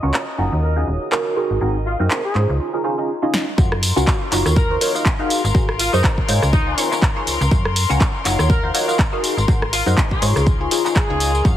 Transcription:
Already playing: D#5 D#6
0.03 C#2 C#4 F4 F#4 A#4 C#5
0.14 clap
0.38 F#1 C#4 D#4 F4 F#4 A#4
0.52 D#2
0.63 A#4
0.76 C#4 D#4 F4 F#4 G#4
0.87 D#1
1.11 C#4 D#4 F4 F#4 A#4, clap
1.36 C4 D#4 F#4 G#4 A#4
1.51 G#1
1.61 G#1 C4 D#4 F#4 G#4 A#4
1.86 F4
1.99 F#2 C4 D#4 F#4 G#4 A#4
2.11 clap
2.25 G#4
2.35 G#2 C#4 D#4 F4 G#4 C5, clap
2.49 C#2
2.73 C#4 D#4 F4 G#4 A#4
2.84 C#4 D#4 F4 G#4 C5
2.98 C#4 D#4 F4 G#4 D#5
3.22 C#4 D#4 F4 G#4 D#5
3.34 snare
3.57 F#2 C#4 F4 F#4 A#4 C#5 C6, kick, tambourine
3.72 cross-stick
3.83 open hi-hat, tambourine
3.96 C#2 C#4 F4 F#4 A#4 C#5, tambourine
4.07 kick, clap, tambourine
4.31 F#1 D#4 F4 F#4 A#4 C#5, clap, open hi-hat, tambourine
4.45 D#2, cross-stick, tambourine
4.56 A#4, kick, tambourine
4.70 D#4 F4 F#4 A#4 C5
4.81 D#4 F4 F#4 A#4 C#5, open hi-hat, tambourine
4.95 D#4 F4 F#4 A#4 F5, tambourine
5.05 kick, clap
5.19 D#4 F#4 G#4 A#4 F5
5.30 open hi-hat, tambourine
5.44 G#1, tambourine
5.54 D#4 F#4 G#4 A#4 C5, kick, tambourine
5.69 cross-stick
5.79 F4, open hi-hat, tambourine
5.93 F#2 D#4 F#4 G#4 A#4 C5, tambourine
6.04 kick, clap
6.18 kick
6.28 G#2 D#4 F4 G#4 C5 C#5, open hi-hat, tambourine
6.42 C#2, cross-stick, tambourine
6.53 D#4, kick, tambourine
6.67 D#4 F4 G#4 C5 C#5
6.77 D#4 F4 G#4 C5 C#5, open hi-hat, tambourine
6.91 D#4 F4 G#4 C5 C#5, clap, tambourine
7.02 kick, clap
7.16 D#4 F4 G#4 C5 C#5
7.27 C#2, open hi-hat, tambourine
7.41 C#2, tambourine
7.51 F#2 C#4 F4 F#4 A#4 C#5, kick, tambourine
7.65 cross-stick
7.76 open hi-hat, tambourine
7.89 C#2 C#4 F4 F#4 A#4 C#5, tambourine
8.01 kick, clap, tambourine
8.25 F#1 D#4 F4 F#4 A#4 C#5, clap, open hi-hat, tambourine
8.39 D#2, cross-stick, tambourine
8.50 A#4, kick, tambourine
8.63 D#4 F4 F#4 A#4 C5
8.74 D#4 F4 F#4 A#4 C#5, open hi-hat, tambourine
8.88 D#4 F4 F#4 A#4 F5, tambourine
8.99 kick, clap
9.12 D#4 F#4 G#4 A#4 F5
9.24 open hi-hat, tambourine
9.37 G#1, tambourine
9.48 D#4 F#4 G#4 A#4 C5, kick, tambourine
9.62 cross-stick
9.73 F4, open hi-hat, tambourine
9.86 F#2 D#4 F#4 G#4 A#4 C5, tambourine
9.97 kick, clap, tambourine
10.11 G#4, kick
10.22 G#2 D#4 F4 G#4 C5 C#5, open hi-hat, tambourine
10.36 C#2, cross-stick, tambourine
10.47 kick, tambourine
10.60 D#4 F4 G#4 C5 C#5
10.71 D#4 F4 G#4 C5 C#5, open hi-hat, tambourine
10.85 D#4 F4 G#4 C5 C#5, clap, tambourine
10.96 G#4, kick, clap
11.09 C#2 D#4 F4 G#4 C5 C#5
11.20 open hi-hat, tambourine
11.35 tambourine
11.45 F#2 C#4 F4 F#4 A#4 C#5 F5 F6, kick, tambourine

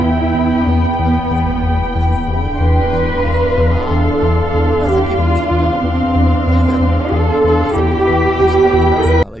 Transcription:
Already playing: E2 B3 G5 B5
0.01 E2 E4
0.34 E2
0.67 E2 B3
0.99 E2
1.31 E2
1.63 E2
1.95 E2
2.28 E2
2.60 E2 D4 B4 C6
2.93 E2
3.25 E2 F5
3.58 E2
3.90 E2 A4
4.22 E2
4.54 E2
4.86 E2 G4
5.18 E2 F4
5.50 E2
5.83 E2 C4
6.15 E2
6.47 E2
6.80 E2
7.12 E2 A4
7.44 E2
7.75 E2 E4 G4 G5 B5 B6
8.07 E2 B4 B6
8.40 E2 G6
8.73 E2
9.05 E2 B4

